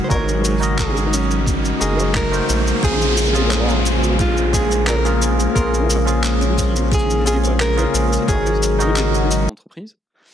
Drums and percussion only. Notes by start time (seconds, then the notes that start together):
0.10 kick, shaker
0.29 shaker
0.45 shaker
0.63 shaker
0.78 kick, clap, shaker
0.97 shaker
1.14 shaker
1.31 shaker
1.47 kick, shaker
1.65 shaker
1.82 shaker
1.99 shaker
2.15 kick, clap, shaker
2.33 shaker
2.49 shaker
2.67 shaker
2.83 kick, shaker
3.02 shaker
3.17 shaker
3.35 shaker
3.51 clap, shaker
3.69 shaker
3.86 shaker
4.03 shaker
4.19 kick, shaker
4.37 shaker
4.53 kick, shaker
4.72 shaker
4.87 clap, shaker
5.06 shaker
5.22 shaker
5.40 shaker
5.55 kick, shaker
5.74 shaker
5.90 shaker
6.08 shaker
6.24 clap, shaker
6.42 shaker
6.58 kick, shaker
6.76 shaker
6.92 kick, shaker
7.10 shaker
7.27 shaker
7.45 shaker
7.60 clap, shaker
7.79 shaker
7.95 shaker
8.13 shaker
8.28 kick, shaker
8.46 shaker
8.63 shaker
8.80 shaker
8.96 clap, shaker
9.15 shaker
9.31 shaker